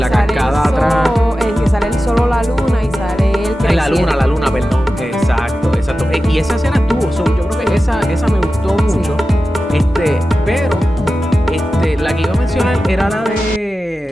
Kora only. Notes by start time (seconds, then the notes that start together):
Already playing: E3 A3 C4 D4 E4
0.14 A3
0.29 A3
0.54 E4
0.65 A3
0.90 C4
1.06 E4
1.16 A3
1.41 D4
1.56 E4
1.82 E3
1.92 C4
2.18 A3
2.33 A3
2.58 E4
2.68 A3
2.94 C4
3.09 E4
3.19 A3
3.45 D4
3.60 E4
3.85 E3
3.96 C4
4.21 A3
4.36 A3
4.46 A3
4.62 G4
4.72 D4
4.98 C4
5.13 G3
5.23 A3
5.49 D4
5.64 E4
5.89 E3
5.99 C4
6.25 A3
6.40 A3
6.65 E4
6.75 A3
7.01 C4
7.16 E4
7.26 A3
7.52 D4
7.67 E4
7.92 E3
8.02 C4
8.28 A3
8.43 A3
8.69 E4
8.79 A3
9.04 C4
9.19 E4
9.30 G#3
9.55 D4
9.70 E4
9.95 E3
10.05 B3
10.30 G#3
10.46 G#3
10.71 E4
10.81 G#3
11.07 B3
11.22 E4
11.32 G#3
11.58 D4
11.73 E4
11.98 E3
12.09 B3
12.34 G#3
12.49 G#3
12.60 G3
12.75 D4
12.85 E4
13.10 G4
13.26 G#3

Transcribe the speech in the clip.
la sale cascada el atrás. es que sale el solo la luna y sale él creciendo. la luna, la luna, perdón. Exacto, exacto. Eh, y esa escena estuvo. so, yo creo que Sí. esa, esa me gustó mucho. Este, pero, este, la que iba a mencionar era la de.